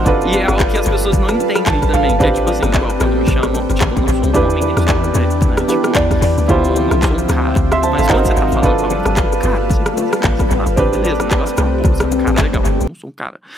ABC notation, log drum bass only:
X:1
M:4/4
L:1/16
Q:"Swing 16ths" 1/4=112
K:Gmix
V:1 name="Log drum bass" clef=bass
G,,,3 G,,,3 G,,,4 z2 A,,,2 A,,, G,,, | A,,,3 G,,,3 A,,,2 A,,,3 G,,, A,,,2 A,,, C,, | E,,3 E,,3 E,,4 z2 E,,2 E,, D,, | D,,3 C,,3 D,,2 D,,3 A,,, ^G,,,2 G,,, A,,, |
G,,,3 G,,,3 G,,,4 z2 A,,,2 A,,, G,,, | A,,,3 G,,,3 C,,2 C,,3 A,,, G,,,2 G,,, A,,, |]